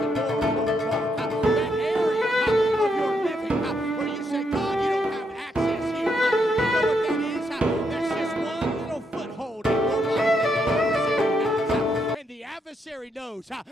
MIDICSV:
0, 0, Header, 1, 4, 480
1, 0, Start_track
1, 0, Tempo, 512383
1, 1356, Time_signature, 4, 2, 24, 8
1, 11378, End_track
2, 0, Start_track
2, 0, Title_t, "Horsehead fiddle"
2, 0, Program_c, 0, 110
2, 0, Note_on_c, 0, 62, 96
2, 884, Note_off_c, 0, 62, 0
2, 1349, Note_on_c, 0, 69, 107
2, 1576, Note_off_c, 0, 69, 0
2, 1602, Note_on_c, 0, 69, 102
2, 2076, Note_on_c, 0, 71, 111
2, 2090, Note_off_c, 0, 69, 0
2, 2317, Note_on_c, 0, 69, 116
2, 2331, Note_off_c, 0, 71, 0
2, 2562, Note_on_c, 0, 67, 100
2, 2576, Note_off_c, 0, 69, 0
2, 3048, Note_on_c, 0, 64, 89
2, 3062, Note_off_c, 0, 67, 0
2, 3282, Note_on_c, 0, 62, 101
2, 3297, Note_off_c, 0, 64, 0
2, 4001, Note_off_c, 0, 62, 0
2, 4023, Note_on_c, 0, 62, 84
2, 4266, Note_on_c, 0, 67, 103
2, 4280, Note_off_c, 0, 62, 0
2, 4973, Note_off_c, 0, 67, 0
2, 5210, Note_on_c, 0, 64, 102
2, 5429, Note_off_c, 0, 64, 0
2, 5441, Note_on_c, 0, 64, 93
2, 5683, Note_on_c, 0, 71, 109
2, 5698, Note_off_c, 0, 64, 0
2, 5925, Note_on_c, 0, 69, 107
2, 5939, Note_off_c, 0, 71, 0
2, 6170, Note_on_c, 0, 71, 115
2, 6184, Note_off_c, 0, 69, 0
2, 6399, Note_on_c, 0, 69, 108
2, 6413, Note_off_c, 0, 71, 0
2, 6639, Note_on_c, 0, 62, 95
2, 6653, Note_off_c, 0, 69, 0
2, 6893, Note_on_c, 0, 64, 90
2, 6907, Note_off_c, 0, 62, 0
2, 7127, Note_off_c, 0, 64, 0
2, 7134, Note_on_c, 0, 64, 98
2, 8531, Note_off_c, 0, 64, 0
2, 9058, Note_on_c, 0, 67, 95
2, 9304, Note_on_c, 0, 69, 96
2, 9318, Note_off_c, 0, 67, 0
2, 9542, Note_on_c, 0, 76, 108
2, 9556, Note_off_c, 0, 69, 0
2, 9787, Note_on_c, 0, 74, 102
2, 9801, Note_off_c, 0, 76, 0
2, 10028, Note_on_c, 0, 76, 107
2, 10042, Note_off_c, 0, 74, 0
2, 10261, Note_on_c, 0, 74, 102
2, 10275, Note_off_c, 0, 76, 0
2, 10490, Note_on_c, 0, 67, 96
2, 10504, Note_off_c, 0, 74, 0
2, 10726, Note_on_c, 0, 69, 98
2, 10740, Note_off_c, 0, 67, 0
2, 10951, Note_off_c, 0, 69, 0
2, 10956, Note_on_c, 0, 69, 94
2, 11378, Note_off_c, 0, 69, 0
2, 11378, End_track
3, 0, Start_track
3, 0, Title_t, "Lute"
3, 0, Program_c, 1, 24
3, 0, Note_on_c, 1, 50, 94
3, 0, Note_on_c, 1, 57, 104
3, 100, Note_off_c, 1, 50, 0
3, 105, Note_off_c, 1, 57, 0
3, 142, Note_on_c, 1, 50, 86
3, 152, Note_on_c, 1, 57, 100
3, 244, Note_off_c, 1, 50, 0
3, 249, Note_off_c, 1, 57, 0
3, 267, Note_on_c, 1, 50, 78
3, 274, Note_on_c, 1, 57, 93
3, 367, Note_off_c, 1, 50, 0
3, 371, Note_off_c, 1, 57, 0
3, 384, Note_on_c, 1, 50, 93
3, 395, Note_on_c, 1, 57, 115
3, 582, Note_off_c, 1, 50, 0
3, 587, Note_off_c, 1, 57, 0
3, 623, Note_on_c, 1, 50, 83
3, 635, Note_on_c, 1, 57, 104
3, 725, Note_off_c, 1, 50, 0
3, 731, Note_off_c, 1, 57, 0
3, 741, Note_on_c, 1, 50, 81
3, 751, Note_on_c, 1, 57, 91
3, 844, Note_off_c, 1, 50, 0
3, 849, Note_off_c, 1, 57, 0
3, 856, Note_on_c, 1, 50, 94
3, 865, Note_on_c, 1, 57, 105
3, 1058, Note_off_c, 1, 50, 0
3, 1063, Note_off_c, 1, 57, 0
3, 1101, Note_on_c, 1, 50, 79
3, 1110, Note_on_c, 1, 57, 91
3, 1204, Note_off_c, 1, 50, 0
3, 1209, Note_off_c, 1, 57, 0
3, 1220, Note_on_c, 1, 50, 79
3, 1230, Note_on_c, 1, 57, 83
3, 1324, Note_off_c, 1, 50, 0
3, 1329, Note_off_c, 1, 57, 0
3, 9034, Note_on_c, 1, 50, 94
3, 9042, Note_on_c, 1, 57, 111
3, 9230, Note_off_c, 1, 50, 0
3, 9234, Note_off_c, 1, 57, 0
3, 9277, Note_on_c, 1, 50, 66
3, 9284, Note_on_c, 1, 57, 73
3, 9375, Note_off_c, 1, 50, 0
3, 9378, Note_off_c, 1, 57, 0
3, 9400, Note_on_c, 1, 50, 69
3, 9410, Note_on_c, 1, 57, 75
3, 9496, Note_off_c, 1, 50, 0
3, 9501, Note_off_c, 1, 57, 0
3, 9524, Note_on_c, 1, 50, 96
3, 9534, Note_on_c, 1, 57, 97
3, 9714, Note_off_c, 1, 50, 0
3, 9719, Note_off_c, 1, 57, 0
3, 9764, Note_on_c, 1, 50, 77
3, 9772, Note_on_c, 1, 57, 85
3, 9858, Note_off_c, 1, 50, 0
3, 9862, Note_off_c, 1, 57, 0
3, 9888, Note_on_c, 1, 50, 74
3, 9896, Note_on_c, 1, 57, 80
3, 9980, Note_off_c, 1, 50, 0
3, 9984, Note_off_c, 1, 57, 0
3, 10003, Note_on_c, 1, 50, 86
3, 10014, Note_on_c, 1, 57, 102
3, 10194, Note_off_c, 1, 50, 0
3, 10199, Note_off_c, 1, 57, 0
3, 10241, Note_on_c, 1, 50, 82
3, 10253, Note_on_c, 1, 57, 90
3, 10337, Note_off_c, 1, 50, 0
3, 10342, Note_off_c, 1, 57, 0
3, 10367, Note_on_c, 1, 50, 69
3, 10373, Note_on_c, 1, 57, 74
3, 10459, Note_off_c, 1, 50, 0
3, 10463, Note_off_c, 1, 57, 0
3, 10481, Note_on_c, 1, 50, 84
3, 10494, Note_on_c, 1, 57, 95
3, 10672, Note_off_c, 1, 50, 0
3, 10678, Note_off_c, 1, 57, 0
3, 10725, Note_on_c, 1, 50, 72
3, 10735, Note_on_c, 1, 57, 78
3, 10818, Note_off_c, 1, 50, 0
3, 10823, Note_off_c, 1, 57, 0
3, 10839, Note_on_c, 1, 50, 71
3, 10850, Note_on_c, 1, 57, 81
3, 10935, Note_off_c, 1, 50, 0
3, 10941, Note_off_c, 1, 57, 0
3, 10958, Note_on_c, 1, 50, 98
3, 10971, Note_on_c, 1, 57, 105
3, 11151, Note_off_c, 1, 50, 0
3, 11157, Note_off_c, 1, 57, 0
3, 11194, Note_on_c, 1, 50, 72
3, 11202, Note_on_c, 1, 57, 80
3, 11292, Note_off_c, 1, 50, 0
3, 11296, Note_off_c, 1, 57, 0
3, 11320, Note_on_c, 1, 50, 74
3, 11328, Note_on_c, 1, 57, 77
3, 11378, Note_off_c, 1, 50, 0
3, 11378, Note_off_c, 1, 57, 0
3, 11378, End_track
4, 0, Start_track
4, 0, Title_t, "Frame drum"
4, 154, Note_on_c, 9, 64, 24
4, 248, Note_off_c, 9, 64, 0
4, 392, Note_on_c, 9, 64, 67
4, 486, Note_off_c, 9, 64, 0
4, 873, Note_on_c, 9, 64, 60
4, 966, Note_off_c, 9, 64, 0
4, 1110, Note_on_c, 9, 64, 60
4, 1203, Note_off_c, 9, 64, 0
4, 1232, Note_on_c, 9, 64, 24
4, 1326, Note_off_c, 9, 64, 0
4, 1342, Note_on_c, 9, 64, 84
4, 1436, Note_off_c, 9, 64, 0
4, 1587, Note_on_c, 9, 64, 28
4, 1680, Note_off_c, 9, 64, 0
4, 1831, Note_on_c, 9, 64, 66
4, 1924, Note_off_c, 9, 64, 0
4, 2311, Note_on_c, 9, 64, 64
4, 2404, Note_off_c, 9, 64, 0
4, 2561, Note_on_c, 9, 64, 24
4, 2655, Note_off_c, 9, 64, 0
4, 2799, Note_on_c, 9, 64, 51
4, 2893, Note_off_c, 9, 64, 0
4, 3045, Note_on_c, 9, 64, 23
4, 3138, Note_off_c, 9, 64, 0
4, 3280, Note_on_c, 9, 64, 77
4, 3373, Note_off_c, 9, 64, 0
4, 3519, Note_on_c, 9, 64, 26
4, 3613, Note_off_c, 9, 64, 0
4, 3756, Note_on_c, 9, 64, 56
4, 3850, Note_off_c, 9, 64, 0
4, 4239, Note_on_c, 9, 64, 65
4, 4333, Note_off_c, 9, 64, 0
4, 4483, Note_on_c, 9, 64, 21
4, 4577, Note_off_c, 9, 64, 0
4, 4722, Note_on_c, 9, 64, 59
4, 4816, Note_off_c, 9, 64, 0
4, 4968, Note_on_c, 9, 64, 25
4, 5062, Note_off_c, 9, 64, 0
4, 5204, Note_on_c, 9, 64, 75
4, 5298, Note_off_c, 9, 64, 0
4, 5439, Note_on_c, 9, 64, 26
4, 5532, Note_off_c, 9, 64, 0
4, 5679, Note_on_c, 9, 64, 58
4, 5773, Note_off_c, 9, 64, 0
4, 6164, Note_on_c, 9, 64, 71
4, 6258, Note_off_c, 9, 64, 0
4, 6409, Note_on_c, 9, 64, 25
4, 6503, Note_off_c, 9, 64, 0
4, 6652, Note_on_c, 9, 64, 58
4, 6746, Note_off_c, 9, 64, 0
4, 6889, Note_on_c, 9, 64, 26
4, 6982, Note_off_c, 9, 64, 0
4, 7130, Note_on_c, 9, 64, 85
4, 7223, Note_off_c, 9, 64, 0
4, 7367, Note_on_c, 9, 64, 28
4, 7460, Note_off_c, 9, 64, 0
4, 7595, Note_on_c, 9, 64, 68
4, 7688, Note_off_c, 9, 64, 0
4, 7832, Note_on_c, 9, 64, 54
4, 7926, Note_off_c, 9, 64, 0
4, 8069, Note_on_c, 9, 64, 76
4, 8163, Note_off_c, 9, 64, 0
4, 8309, Note_on_c, 9, 64, 27
4, 8403, Note_off_c, 9, 64, 0
4, 8554, Note_on_c, 9, 64, 58
4, 8648, Note_off_c, 9, 64, 0
4, 8798, Note_on_c, 9, 64, 25
4, 8892, Note_off_c, 9, 64, 0
4, 9040, Note_on_c, 9, 64, 80
4, 9134, Note_off_c, 9, 64, 0
4, 9280, Note_on_c, 9, 64, 29
4, 9374, Note_off_c, 9, 64, 0
4, 9517, Note_on_c, 9, 64, 62
4, 9611, Note_off_c, 9, 64, 0
4, 9993, Note_on_c, 9, 64, 74
4, 10087, Note_off_c, 9, 64, 0
4, 10238, Note_on_c, 9, 64, 28
4, 10332, Note_off_c, 9, 64, 0
4, 10471, Note_on_c, 9, 64, 64
4, 10565, Note_off_c, 9, 64, 0
4, 10715, Note_on_c, 9, 64, 26
4, 10809, Note_off_c, 9, 64, 0
4, 10954, Note_on_c, 9, 64, 76
4, 11048, Note_off_c, 9, 64, 0
4, 11198, Note_on_c, 9, 64, 27
4, 11292, Note_off_c, 9, 64, 0
4, 11378, End_track
0, 0, End_of_file